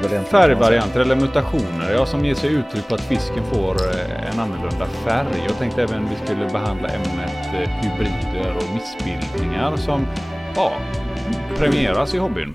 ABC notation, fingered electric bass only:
X:1
M:4/4
L:1/16
Q:"Swing 16ths" 1/4=77
K:C
V:1 name="Fingered electric bass" clef=bass
z3 C,,4 G,,, E,,4- E,, z2 C,, | [K:Ador] A,,,6 z E,,,8- E,,, | z3 D,,4 A,,,3 z4 C,,2 | E,,6 z B,,,8- B,,, |]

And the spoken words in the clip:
väl egentligen. Färgvarianter eller mutationer, ja, som ger sig uttryck på att fisken får eh, en annorlunda färg. Jag tänkte även vi skulle behandla ämnet eh, hybrider och missbildningar som ja, premieras i hobbyn